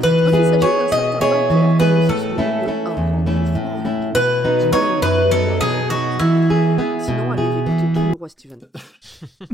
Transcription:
0.03 E3 B4
0.32 B3 E4 G#4
0.62 B3 E4 G#4 C#5
0.92 B2 D#5
1.21 B3 E4 G#4 C#5
1.50 E3
1.80 B3 E4 G#4 B4
2.09 A2 A4
2.38 A3 C#4 E4
2.68 A3 C#4 E4
2.97 E2
3.26 A3 C#4 E4
3.55 A2
3.85 A3 C#4 E4
4.15 B2 B4
4.44 F#3 B3 D#4
4.72 F#3 B3 D#4 C#5
5.02 F#2 B4
5.31 F#3 B3 D#4 A4
5.61 B2 G#4
5.90 F#3 B3 D#4 F#4
6.19 E3 E4
6.50 B3 E4 G#4
6.78 B3 E4 G#4
7.08 B2
7.37 B3 E4 G#4
7.66 E3
7.96 B3 E4 G#4

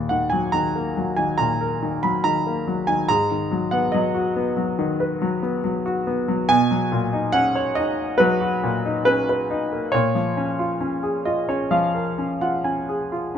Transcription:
Already playing: D#2 A#2
0.09 D#3 F#5
0.30 F#3 G#5
0.52 D#3 A#5
0.75 A#3
0.97 F#3
1.16 D#3 G#5
1.38 A#2 A#5
1.61 A#4
1.82 D#3
2.03 F#3 B5
2.24 D#3 A#5
2.46 A#3
2.67 F#3
2.87 D#3 G#5
3.08 G#2 A#5
3.31 D#3
3.51 F#3
3.71 B3 F#5
3.92 F#3 D#5
4.15 F#4
4.36 B3
4.57 F#3
4.79 D#3
5.00 B4
5.22 F#3
5.43 B3
5.64 F#3
5.86 F#4
6.07 B3
6.28 F#3
6.49 B2 G#5
6.71 F#3
6.92 A#2
7.13 D#4
7.32 C#4 F#5
7.55 C#5
7.75 D#4 D#5
8.18 F#3 B4
8.41 F#4
8.63 A#2
8.85 D#4
9.05 C#4 B4
9.29 B4
9.50 D#4
9.72 A#3
9.92 A#2 C#5
10.15 F3
10.37 C#4
10.59 F4
10.80 C#4
11.03 G#4
11.25 F4 D#5
11.49 C#4 C#5
11.71 F3 F5
11.94 A#4
12.18 C#4
12.41 F4 F#5
12.64 C#4 G#5
12.89 G#4
13.12 F4

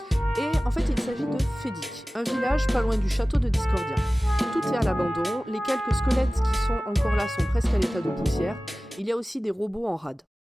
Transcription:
0.11 G1 A#4, kick, closed hi-hat
0.35 closed hi-hat
0.53 G1, kick, closed hi-hat
0.78 G1, snare
0.97 snare, closed hi-hat
1.19 D3 G3 A#3
1.23 D4
1.39 kick, closed hi-hat
1.82 closed hi-hat
2.07 closed hi-hat
2.26 C5, snare, closed hi-hat
2.50 G1
2.69 snare, closed hi-hat
2.92 closed hi-hat
3.11 closed hi-hat
3.35 G1, kick
3.54 B1 A4, kick, closed hi-hat
3.77 closed hi-hat
3.97 B1, kick, open hi-hat
4.21 B1 G#4
4.39 snare, closed hi-hat
4.62 D3 F#3 A3, closed hi-hat
4.66 C#4
4.81 D3 F#3 A3 G#4, kick, closed hi-hat
4.85 B3
5.25 closed hi-hat
5.50 G#4
5.68 closed hi-hat
5.91 B1, kick
6.11 snare, closed hi-hat
6.35 B1 A4
6.53 F#1, closed hi-hat
6.96 B1 C#5, kick, closed hi-hat
7.20 closed hi-hat
7.39 B1, kick, closed hi-hat
7.64 B1, snare
7.82 snare, closed hi-hat
8.05 D3 F#3 A3
8.09 C#4
8.24 D3 F#3 A3, kick, closed hi-hat
8.29 B3
8.68 closed hi-hat
8.91 closed hi-hat

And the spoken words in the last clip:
Et en fait, il s'agit de Fédic, un village pas loin du château de Discordia. Tout est à l'abandon, les quelques squelettes qui sont encore là sont presque à l'état de poussière, il y a aussi des robots en rade.